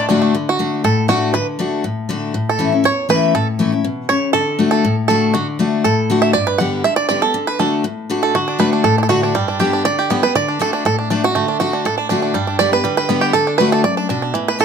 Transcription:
Already playing: A2 A3
0.09 D3 A3 D4 F#4
0.22 A3
0.34 D3
0.49 F#4
0.59 D3 A3 D4 F#4
0.84 A2 A4
1.08 D3 A3 D4 F#4
1.34 D3 B4
1.59 D3 A3 D4 F#4
1.84 A2
2.09 D3 A3 D4 F#4
2.34 A2
2.49 A4
2.59 E3 A3 C#4 E4
2.72 C#4 E4
2.84 E2 C#5
3.09 E3 A3 C#4 E4 B4
3.35 A2 A4
3.59 E3 A3 C#4 E4
3.72 C#4 E4
3.84 B2
4.09 C#3 C#5
4.33 D3 A4
4.59 D3 A3 D4 F#4
4.71 A4
4.85 A2
5.08 D3 A3 D4 F#4 A4
5.34 D3 F#4
5.59 D3 A3 D4 F#4
5.84 A2 A4
6.10 D3 A3 D4 F#4
6.22 E5
6.33 G2 D5
6.47 B4
6.58 D3 G3 B3 G4 F#5
6.84 D3 E5
6.96 D5
7.09 D3 G3 B3 G4 D5
7.22 B3 G4 A4
7.34 D3
7.47 B4
7.59 D3 A3 D4 F#4 A4
7.84 A2
8.10 D3 A3 D4 F#4
8.23 A4
8.35 D3 F#4
8.48 D4
8.59 D3 A3 D4 F#4 B4
8.73 D4
8.84 A2 A4
8.98 D4
9.03 A4
9.09 D3 A3 D4 F#4
9.23 D4
9.35 G2 G3
9.48 D4
9.59 D3 G3 B3 G4
9.73 D4
9.85 D3 D5
9.99 G4
10.10 D3 G3 B3 G4
10.23 B3 G4 B4
10.35 D3 D5
10.48 D4
10.59 D3 A3 D4 F#4 A4
10.73 D4
10.85 A2 A4
10.99 D4
11.10 D3 A3 D4 F#4
11.24 D4 F#4
11.35 D3 A3
11.48 D4
11.60 D3 A3 D4 F#4
11.73 D4
11.85 A2 A4
11.98 D4
12.09 D3 A3 D4 F#4
12.22 D4
12.34 G2 G3
12.47 D4
12.59 D3 G3 B3 G4 D5
12.72 B3 G4 B4
12.84 D3 G3
12.97 B4
13.09 D3 G3 B3 G4
13.21 G4
13.33 D3 A4
13.47 D4
13.58 D3 A3 D4 F#4 B4
13.72 A4
13.84 F#2 D5
13.97 D4
14.09 B2 D4
14.22 D4
14.34 A2 E3
14.48 B4
14.59 E3 A3 C#4 E4 A4

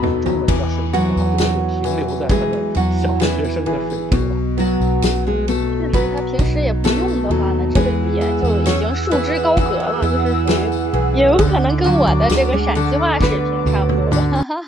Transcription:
Already playing: B2 F#3 A4 D#5 B5
0.02 D#2 B2 B3 D#4 A4, mid tom
0.26 F#3, floor tom, tambourine
0.48 E2 E3, kick, crash, tambourine
0.93 E3 F#3 B3 F#4, ride, tambourine
1.16 E2, tambourine
1.38 snare, ride, tambourine
1.84 E3, ride, tambourine
2.08 tambourine
2.29 E3 F#3 G#3 G#4, kick, ride, tambourine
2.53 ride
2.75 E2 F#3 E4 F#4, ride, tambourine
2.98 tambourine
3.20 E3 B3 E4, snare, ride, tambourine
3.44 tambourine
3.66 A1 E3 B3 E4 G#4, ride
3.90 tambourine
4.12 B1 B2, kick, ride, tambourine
4.57 F#3 B3 F#4, ride, tambourine
4.80 B1, tambourine
5.02 B1, snare, ride, tambourine
5.27 G#3 G#4
5.48 B2 A3 A4, ride, tambourine
5.93 F#3 B3 B4, kick, ride, tambourine
6.17 ride
6.39 B1 D#4, kick, ride, tambourine
6.84 B2 A3 B3 A4, snare, ride, tambourine
7.08 tambourine
7.30 D#2 F#3 B3 D#4 A4, ride
7.75 E2 E3 G#3 G#4 F#5 E6, kick, ride, tambourine
8.21 E3 B3, ride, tambourine
8.43 E2, tambourine
8.66 C#4 C#5, snare, ride, tambourine
9.11 E3 B3 B4, ride, tambourine
9.35 tambourine
9.57 E3 F#3, kick, ride, tambourine
9.80 ride
10.02 E2 E4, ride, tambourine
10.26 tambourine
10.47 E3 B3, snare, ride, tambourine
10.72 tambourine
10.93 B1 E3 B3 E4 G#4, ride
11.38 D2 D3 A4 D6, kick, ride, tambourine
11.84 D3 F#3 D4 F#4, ride, tambourine
12.07 D2, ride
12.29 D2, snare, ride, tambourine
12.53 G#3 G#4
12.75 D3 A3 A4, ride, tambourine
13.21 D3 A3 B3 B4, kick, snare, tambourine
13.66 D2 F#4, high tom, tambourine
13.89 high tom
14.11 D3 D4, mid tom, tambourine
14.35 tambourine

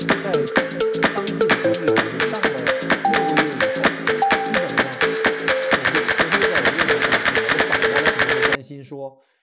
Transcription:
0.00 A1, shaker
0.10 G4, kick, clap
0.24 A1
0.34 G1 A4, closed hi-hat
0.47 shaker
0.57 C5, kick, clap
0.70 A1, shaker
0.80 A4, closed hi-hat
0.94 A1, shaker
1.04 kick, clap
1.17 G4, shaker
1.27 A1, closed hi-hat
1.41 A4, shaker
1.51 kick, clap
1.64 A2 C5, shaker
1.74 closed hi-hat
1.88 A2 A4, shaker
1.98 kick, clap
2.11 A1
2.21 G1 A4, clap, closed hi-hat
2.35 shaker
2.44 A4, kick, clap
2.58 A1, shaker
2.68 C5, clap, closed hi-hat
2.81 A1, shaker
2.91 kick, clap
3.05 C2 G5, shaker
3.15 A1 A4, clap, closed hi-hat
3.28 A1, shaker
3.38 A4, kick, clap
3.52 A1, shaker
3.62 C5, clap, closed hi-hat
3.75 A1, shaker
3.85 kick, clap
3.98 A1
4.08 G1 A4, clap, closed hi-hat
4.22 G5, shaker
4.32 A4 G5, kick, clap
4.45 A1, shaker
4.55 C5, clap, closed hi-hat
4.69 A1, shaker
4.79 kick, clap
4.92 shaker
5.02 A1 A4, clap, closed hi-hat
5.16 shaker
5.26 A4, kick, clap
5.39 A1, shaker
5.49 C5, clap, closed hi-hat
5.63 shaker
5.73 kick, clap
5.86 A1, clap
5.96 G1 A4, clap, closed hi-hat
6.10 clap, shaker
6.19 kick, clap
6.33 A1, clap, shaker
6.43 A4, clap, closed hi-hat
6.56 A1, clap, shaker
6.66 kick, clap
6.80 C2, clap, shaker
6.90 A1 A4, clap, closed hi-hat
7.03 A1, clap, shaker
7.13 kick, clap
7.27 A1, clap, shaker
7.36 A4, clap, closed hi-hat
7.50 A1, clap, shaker
7.60 A4, kick, clap
7.73 A1, clap, shaker
7.83 G1 A4, clap, closed hi-hat
7.97 clap, shaker
8.07 A4, kick, clap
8.20 A1, clap, shaker
8.30 A4, clap, closed hi-hat
8.44 A1, clap, shaker

